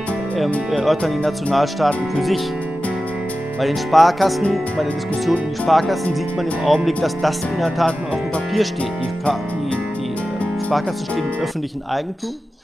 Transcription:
0.07 C3 G3 A3 E4 G4, shaker
0.30 shaker
0.53 A3 E4 G4, shaker
0.77 A3 E4 G4, shaker
0.99 C3 G3, shaker
1.23 shaker
1.44 G3 C#4 E4, shaker
1.69 shaker
1.91 D3 F#3 A3 C4 F#4, shaker
2.15 A3 C4 F#4, shaker
2.36 E3, shaker
2.61 shaker
2.82 A2 F#3 A3 C4 F#4, shaker
3.05 F#3, shaker
3.29 D3, shaker
3.53 shaker
3.75 D3 A3 C4 F#4, shaker
3.99 shaker
4.21 D3 A3 C4 F#4, shaker
4.44 A3 C4 F#4, shaker
4.67 A2 E3, shaker
4.90 F#3, shaker
5.12 A3 C4 F#4, shaker
5.36 shaker
5.51 A3
5.58 D3 G3 A3 C4 F4, shaker
5.82 A3 C4 F4, shaker
6.05 F3, shaker
6.28 shaker
6.51 D3 E3 A3 C4 F4, shaker
6.73 D3, shaker
6.96 F3 A3 C4 F4, shaker
7.19 shaker
7.42 C3 E3 B3 D4, shaker
7.65 shaker
7.88 D3, shaker
8.11 A3 D#4 G4, shaker
8.33 D#3 F3, shaker
8.57 shaker
8.79 F3 A3 D#4 G4, shaker
9.03 shaker
9.25 A#2 F3 G#3 C4 D#4, shaker
9.49 shaker
9.71 D#3 G#3 C4 D#4, shaker
9.93 F3, shaker
10.15 F3 G#3, shaker
10.39 F3 G#3 C4 D#4, shaker
10.61 G3, shaker
10.83 F3, shaker
11.07 D#3 F3 A#3 D#4 G#4, shaker
11.32 shaker

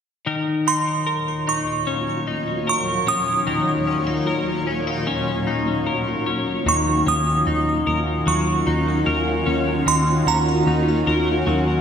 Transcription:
0.26 D#2 A#2 D#3 F#3 F4 A#4 C#5
0.67 D#4 C6
1.07 A#4
1.47 D#4 C#6
1.87 C#4
2.27 D#4
2.67 A#4 C#6
3.07 C#4 D#6
3.47 D#3 A#4
3.87 C#4
4.07 D#4
4.27 A#4
4.67 C#4
4.87 D#4
5.07 C#4
5.47 D#4
5.87 A#4
6.26 C#4
6.66 D#2 D#3 A#3 C#4 F4 F#4 C#6
7.06 D#2 C#4 D#6
7.47 D#2 D#4
7.87 D#2 A#4
8.27 D#2 F#3 C#6
8.67 D#2 D#4
9.06 D#2 A#4
9.46 D#2 C#4
9.86 D#2 D#3 C6
10.27 D#2 C#4 A#5
10.67 D#2 D#4
11.07 D#2 A#4
11.47 D#2 F#3

